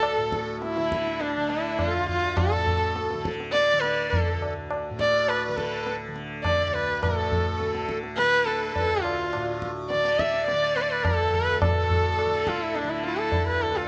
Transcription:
Already playing: D2 A2 D3 A4
0.03 tabla na
0.17 A2
0.32 tabla ke
0.61 E4, tabla te
0.70 F4
0.76 D3 E4, tabla te
0.92 tabla ke
1.07 tabla te
1.20 D4, tabla te
1.35 D3 D4
1.50 E4, tabla te
1.79 F4, tabla na, tabla ge
1.87 A4
1.93 D2 F4
2.08 F4, tabla ge
2.37 A4, tabla na, tabla ge
2.51 A2 A4
2.67 tabla ge
2.96 tabla te
3.10 D3, tabla te
3.25 tabla ke
3.40 tabla te
3.52 D5, tabla te
3.69 D5
3.73 D3
3.80 B4, tabla te
4.10 A4, tabla tin, tabla ge
4.27 A4
4.33 D2
4.42 tabla na
4.71 tabla na
4.90 A2
4.99 D5, tabla ke
5.14 D5
5.28 B4, tabla na
5.42 B4
5.49 D3 B4
5.57 A4, tabla ke
5.87 tabla te
6.08 D3
6.16 tabla te
6.43 D5, tabla na, tabla ge
6.58 D5
6.67 D2 D5
6.73 B4, tabla te
6.88 B4
7.02 A2 A4, tabla na, tabla ge
7.16 A4
7.32 tabla ge
7.60 D3, tabla te
7.75 tabla te
7.89 tabla ke
8.03 tabla te
8.17 D3 B4, tabla te
8.32 B4
8.46 A4, tabla te
8.74 D2 A4, tabla tin, tabla ge
8.90 A4
9.02 F4, tabla na
9.18 F4
9.33 A2, tabla na
9.62 tabla ke
9.90 D5, tabla te
9.94 D3
10.04 D5, tabla te
10.19 E5, tabla ke
10.34 tabla te
10.47 D5, tabla te
10.52 D3
10.62 D5
10.76 B4, tabla te
10.81 D5
10.90 B4
11.05 A4, tabla na, tabla ge
11.09 D2
11.20 A4
11.33 B4, tabla ge
11.62 A4, tabla na, tabla ge
11.68 A2
11.77 A4
11.90 tabla ge
12.19 tabla na
12.26 D3
12.47 F4, tabla ke
12.62 E4
12.75 D4 E4, tabla te
12.84 D3
12.90 D4 E4
13.04 E4 F4, tabla te
13.18 A4
13.32 tabla tin, tabla ge
13.41 D2
13.48 B4
13.61 A4, tabla na
13.70 B4
13.75 F4 A4

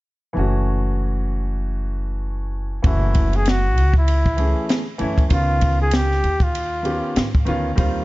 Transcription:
0.33 F#1 E3 A3 C#4
0.39 F#4
2.82 F#1 E3 A3 C#4 E4 F#4, kick, ride
3.14 kick, ride
3.33 G#4, ride
3.45 snare, hi-hat pedal, ride
3.49 F#4
3.77 C#2, ride
3.94 kick
3.98 E4
4.08 ride
4.26 kick
4.37 E3 A3 C#4 G#4, ride
4.69 snare, hi-hat pedal, ride
4.98 F#2 E3 A3 C#4 E4, ride
5.18 kick, ride
5.28 C#2 D#3 B3 C#4 F4, kick, ride
5.34 F4
5.61 kick, ride
5.82 G#4
5.91 G4, snare, hi-hat pedal, ride
6.11 snare
6.24 D#2, ride
6.40 F4, kick, ride
6.55 ride
6.83 D#3 B3 C#4 G4, ride
7.16 G#2, snare, hi-hat pedal, ride
7.35 kick
7.45 D2 D#3 B3 C#4 F4, ride
7.75 D#2 D#3 G3 C4 F4, kick, ride

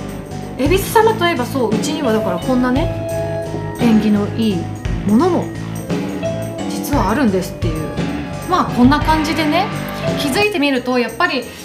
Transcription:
Already playing: G1 G2 D3 G3 B3 D4 G4
0.31 G1 B3, closed hi-hat
0.65 A1 A2, kick, closed hi-hat
1.00 A1 A3, closed hi-hat
1.35 A1 E4, closed hi-hat
1.70 G2 C#4, snare, closed hi-hat
2.04 A1 E3 E5, closed hi-hat
2.38 G1 C#4 F#5, closed hi-hat
2.74 G#1 G#2 E5, kick, closed hi-hat
3.10 G#1 G#3, closed hi-hat
3.45 G#1 E4, closed hi-hat
3.78 D2 G#4, snare, closed hi-hat
3.82 B3
4.15 G#1 E3, closed hi-hat
4.50 G#1 B3, closed hi-hat
4.85 A1 A2, kick, closed hi-hat
5.19 A1 A3, closed hi-hat
5.54 A1 E4, closed hi-hat
5.88 G2 C#4, snare, closed hi-hat
6.23 A1 E3 E5, closed hi-hat
6.58 G2 C#4 F#5, closed hi-hat
6.93 G1 G2 B4, kick, closed hi-hat
7.27 G1 G3, closed hi-hat
7.62 G1 D4 C#5, kick, closed hi-hat
7.96 D2 B3 D5, snare, closed hi-hat
8.31 G1 D3, closed hi-hat
8.66 G1 B3, snare
8.84 kick
9.01 G1 G2 D3 G3 B3 D4 G5, kick, crash
9.35 G1 G2 D3 G3 B3 D4, closed hi-hat
9.70 G1 G2 D3 G3 B3 D4, closed hi-hat
10.04 G1 G2 D3 G3 B3 E5, closed hi-hat
10.08 B3 D4, snare
10.38 G1 G2

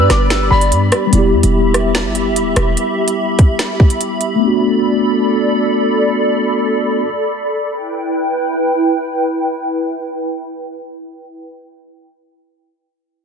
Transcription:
Already playing: G3 B3 D4 G4 B4 D5 B5
0.10 G1 D6, cross-stick, snare, closed hi-hat
0.30 B4 E6, finger snap, snare, closed hi-hat
0.51 G1 D5 B5
0.61 closed hi-hat
0.72 G2, closed hi-hat
0.92 cross-stick, closed hi-hat
1.07 G3 B3
1.13 E1 E4 G4 E5 B5, closed hi-hat
1.19 G4
1.33 E2
1.43 E1, closed hi-hat
1.74 cross-stick, closed hi-hat
1.95 finger snap, snare, closed hi-hat
2.05 G1
2.15 closed hi-hat
2.31 E1
2.36 closed hi-hat
2.56 E1, cross-stick, closed hi-hat
2.77 closed hi-hat
3.08 closed hi-hat
3.39 kick, closed hi-hat
3.59 finger snap, snare, closed hi-hat
3.80 kick
3.90 closed hi-hat
4.01 closed hi-hat
4.21 closed hi-hat
4.36 A3 B3
4.42 D4 A4 D5
4.47 F#4
7.70 E4 B4 G5

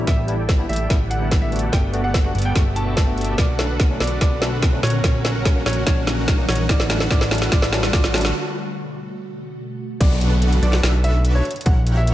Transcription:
Already playing: G3 B3 D4 E4 G4, riser
0.07 A1 D3 A3 E4 G4 A4 D5 E5 G5, kick, snare, closed hi-hat
0.27 G3 B3 D4 E4, closed hi-hat
0.49 kick, snare, closed hi-hat
0.58 G3 B3 D4 E4
0.69 A1 E4 G4 A4 D5 E5 G5, closed hi-hat
0.73 closed hi-hat
0.76 closed hi-hat
0.89 A1 G3 B3 D4 E4 G4 A4 D5 F#5, kick, snare, closed hi-hat
1.10 F#5, closed hi-hat
1.20 G3 B3 D4 E4
1.31 kick, snare, closed hi-hat
1.42 E5
1.51 A3 B3 D4 F#4, closed hi-hat
1.56 closed hi-hat
1.59 closed hi-hat
1.72 G1 B2 B3 G4 A4 D5 F#5 G5, kick, snare, closed hi-hat
1.92 A3 B3 D4 F#4, closed hi-hat
2.04 F#5
2.14 kick, snare, closed hi-hat
2.24 A3 B3 D4 F#4 F#5
2.35 G1 B3 G4 A4 D5 F#5, closed hi-hat
2.38 closed hi-hat
2.42 G5, closed hi-hat
2.54 G1 A3 B3 D4 F#4 G4 A4 D5 E5, kick, snare, closed hi-hat
2.75 A3 B3 D4 F#4 A5, closed hi-hat
2.85 A3 B3 D4 F#4
2.97 kick, snare, closed hi-hat
3.06 A3 B3 D4 F#4
3.18 closed hi-hat
3.21 closed hi-hat
3.24 closed hi-hat
3.38 B1 D3 B3 D4 F#4 A4 B4 D5 F#5, kick, snare, closed hi-hat
3.58 F#3 A3 C#4 D4, snare, closed hi-hat
3.80 kick, snare, closed hi-hat
3.89 F#3 A3 C#4 D4
4.00 B1 D4 F#4 A4 B4 D5 F#5, snare, closed hi-hat
4.04 closed hi-hat
4.07 closed hi-hat
4.21 B1 D4 F#4 A4 B4 D5 F#5, kick, snare, closed hi-hat
4.41 F#3 A3 C#4 D4, snare, closed hi-hat
4.62 kick, snare, closed hi-hat
4.72 F#3 A3 C#4 D4
4.83 A#1 E3 G3 A#3 C#4 F#4 A#4 C#5 F#5, snare, closed hi-hat
4.87 closed hi-hat
4.90 closed hi-hat
5.04 A#1 C#4 F#4 A#4 C#5 F#5, kick, snare, closed hi-hat
5.24 F#3 A#3 C#4, snare, closed hi-hat
5.45 kick, snare, closed hi-hat
5.55 F#3 A#3 C#4
5.66 A#1 C#4 F#4 A#4 C#5 F#5, snare, closed hi-hat
5.70 closed hi-hat
5.73 closed hi-hat
5.86 A#1 C#4 F#4 A#4 C#5 F#5, kick, snare, closed hi-hat
6.06 F#3 A#3 C#4, snare, closed hi-hat
6.28 kick, snare, closed hi-hat
6.38 F#3 A#3 C#4
6.49 A#1 C#4 F#4 A#4 C#5 F#5, snare, closed hi-hat
6.52 closed hi-hat
6.56 closed hi-hat
6.69 A1 D3 G3 A3 D4 F#4 A4 B4 D5 F#5, kick, snare, closed hi-hat
6.80 snare
6.89 F#3 A3 C#4 D4, snare, closed hi-hat
7.00 snare
7.11 A1 D4 F#4 A4 B4 D5 F#5, kick, snare, closed hi-hat
7.21 snare
7.30 F#3 A3 C#4 D4, snare, closed hi-hat
7.35 closed hi-hat
7.38 snare, closed hi-hat
7.52 A1 D4 F#4 A4 B4 D5 F#5, kick, snare, closed hi-hat
7.62 snare
7.72 F#3 A3 C#4 D4, snare, closed hi-hat
7.83 snare
7.93 A1 D4 F#4 A4 B4 D5 F#5, kick, snare, closed hi-hat
8.04 snare
8.13 F#3 A3 C#4 D4, snare, closed hi-hat
8.18 closed hi-hat
8.21 snare, closed hi-hat
8.35 B2 A3 F#4
10.00 B1 D4 F#4 A4 B4 D5 F#5, kick, closed hi-hat, crash, downlifter
10.21 closed hi-hat
10.42 closed hi-hat
10.53 closed hi-hat
10.62 B1 D4 F#4 A4 B4 D5 F#5, closed hi-hat
10.73 snare
10.83 B1 D4 F#4 A4 B4 E5, snare, closed hi-hat
11.04 E5, closed hi-hat
11.25 closed hi-hat
11.35 C#5
11.45 closed hi-hat
11.51 closed hi-hat
11.56 closed hi-hat
11.61 closed hi-hat
11.66 A#1 E4 G4 A#4 C#5 F#5, kick, closed hi-hat
11.87 closed hi-hat
11.97 E5
12.07 closed hi-hat

